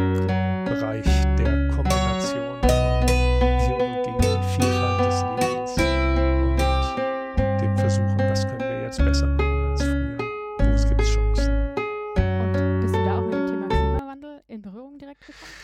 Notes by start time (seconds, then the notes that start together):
Already playing: F#2 F#3 C#4 A#4
0.29 F#3
0.66 C#4
1.06 C#2 F#3
1.45 C#4
1.85 F#3
1.90 C#5
2.24 C#4
2.63 B1 B3
2.69 D#5
3.02 B3
3.08 B4
3.41 B3
3.79 B3
4.19 F#2 B3 A4
4.60 B3 G4
4.98 B3
5.37 B3 F#4
5.77 C2 C4 E4
6.16 C4
6.57 C4 G4
6.97 C4
7.37 G2 C4
7.78 C4
8.19 C4
8.60 C4
8.98 C#2 C#4
9.39 G#4
9.80 C#4
10.19 G#4
10.59 G#1 C#4
10.99 G#4
11.38 C#4
11.77 G#4
12.16 F#2 F#3
12.54 C#4
12.94 A4
13.32 C#4
13.70 C#2 A4